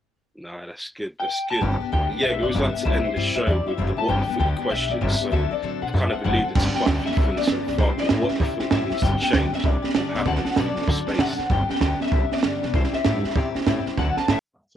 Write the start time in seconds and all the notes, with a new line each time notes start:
1.20 G5
1.50 A5
1.61 G1 G3 B3 D4 G4 G5
1.80 B3 D4 G4, muted upright bass stroke
1.92 D2 G3 B3 D4 G4 G5
2.11 B3 D4 G4, muted upright bass stroke
2.22 B1 G3 B3 D4 G4 E5
2.42 G1 B3 D4 G4 D5
2.54 G1 G3 B3 D4 G4 E5
2.73 B3 D4 G4, muted upright bass stroke
2.85 C2 C3 G3 C4 E4 G4 E5
3.04 C4 E4 G4 C5, muted upright bass stroke
3.16 G2 C3 G3 C4 E4 G4
3.36 C4 E4 G4 E5
3.47 E2 G3 C4 E4 G4 D5
3.66 C4 E4 G4 E5, muted upright bass stroke
3.77 F#1 C3 G3 C4 E4 G4
3.97 C4 E4 G4 A5, muted upright bass stroke
4.08 G1 G2 D3 G3 B3 D4 G4 G5
4.27 G3 B3 D4 G4, muted upright bass stroke
4.39 D2 G2 D3 G3 B3 D4 G4 G5
4.58 G3 B3 D4 G4, muted upright bass stroke
4.70 B1 G3 B3 D4 G4 E5
4.89 G1 G3 B3 D4 G4 D5
5.01 G1 G2 D3 G3 B3 D4 G4 E5
5.20 G3 B3 D4 G4, muted upright bass stroke
5.31 D2 D3 F#3 C4 D4 A4 E5
5.51 C4 D4 A4 D5, muted upright bass stroke
5.62 A2 D3 F#3 C4 D4 A4
5.81 B2 C4 D4 A4 F#5
5.93 F#2 F#3 C4 D4 A4 E5
6.12 C4 D4 A4 F#5, muted upright bass stroke
6.24 F#1 D3 F#3 C4 D4 A4 F#5
6.44 C4 D4 A4, muted upright bass stroke
6.55 G1 G2 D3 G3 B3 D4 G4 G5, kick, snare, crash
6.65 snare
6.74 G3 B3 D4 G4 G5, muted upright bass stroke, snare
6.86 D2 G2 D3 G3 B3 D4 G4, snare, hi-hat pedal
6.96 G5
7.06 G3 B3 D4 G4 E5, snare
7.11 snare
7.17 C2 G3 B3 D4 G4, kick, snare
7.36 G3 B3 D4 G4 D5, muted upright bass stroke, snare
7.42 snare
7.47 G1 G2 D3 G3 B3 D4 G4, snare, hi-hat pedal
7.67 B1 G3 B3 D4 G4, snare
7.78 C2 C3 G3 C4 E4 G4 C5, kick, snare
7.98 C4 E4 G4 E5, muted upright bass stroke, snare
8.04 snare
8.09 A2 C3 G3 C4 E4 G4, snare, hi-hat pedal
8.28 C4 E4 G4, muted upright bass stroke, snare
8.34 snare
8.39 C3 G3 C4 E4 G4, kick, snare
8.59 C4 E4 G4, muted upright bass stroke, snare
8.71 A2 C3 G3 C4 E4 G4 E5, snare, hi-hat pedal
8.90 C4 E4 G4, muted upright bass stroke, snare
9.02 G1 G2 D3 G3 B3 D4 G4 G5, kick, snare
9.21 G3 B3 D4 G4 G5, muted upright bass stroke, snare
9.32 D2 G2 D3 G3 B3 D4 G4, snare, hi-hat pedal
9.51 G3 B3 D4 G4 E5, muted upright bass stroke, snare
9.58 snare
9.63 C2 G3 B3 D4 G4 D5, kick, snare
9.82 G3 B3 D4 G4, muted upright bass stroke, snare
9.89 snare
9.94 G1 G2 D3 G3 B3 D4 G4 D5, snare, hi-hat pedal
10.13 C2 G3 B3 D4 G4, snare
10.25 D2 D3 F#3 C4 D4 A4 F#5, kick, snare
10.35 snare
10.44 C4 D4 A4, muted upright bass stroke, snare
10.51 snare
10.56 B2 D3 F#3 C4 D4 A4 D5, snare, hi-hat pedal
10.76 C4 D4 A4, muted upright bass stroke, snare
10.82 snare
10.87 D3 F#3 C4 D4 A4, kick, snare
11.07 C4 D4 A4, muted upright bass stroke, snare
11.13 snare
11.18 C3 D3 F#3 C4 D4 A4 F#5, snare, hi-hat pedal
11.38 C4 D4 A4, muted upright bass stroke, snare
11.50 G1 G2 D3 G3 B3 D4 G4 G5, kick, snare
11.69 G3 B3 D4 G4 G5, muted upright bass stroke, snare
11.75 snare
11.80 D2 G2 D3 G3 B3 D4 G4, snare, hi-hat pedal
12.00 G3 B3 D4 G4 E5, muted upright bass stroke, snare
12.06 snare
12.12 C2 G3 B3 D4 G4, kick, snare
12.31 G3 B3 D4 G4 D5, muted upright bass stroke, snare
12.37 snare
12.43 G1 G2 D3 G3 B3 D4 G4, snare, hi-hat pedal
12.62 B1 G3 B3 D4 G4, snare
12.73 C2 C3 G3 C4 E4 G4 C5, kick, snare
12.84 snare
12.92 C4 E4 G4 E5, muted upright bass stroke, snare
13.04 A2 C3 G3 C4 E4 G4, snare, hi-hat pedal
13.23 C4 E4 G4, muted upright bass stroke, snare
13.30 snare
13.35 C3 G3 C4 E4 G4, kick, snare
13.54 C4 E4 G4, muted upright bass stroke, snare
13.61 snare
13.66 A2 C3 G3 C4 E4 G4, snare, hi-hat pedal
13.86 C4 E4 G4, muted upright bass stroke, snare
13.97 D2 D3 F#3 C4 D4 A4 F#5, kick, snare
14.17 C4 D4 A4 A5, muted upright bass stroke, snare
14.28 A2 D3 F#3 C4 D4 A4 E5, snare, hi-hat pedal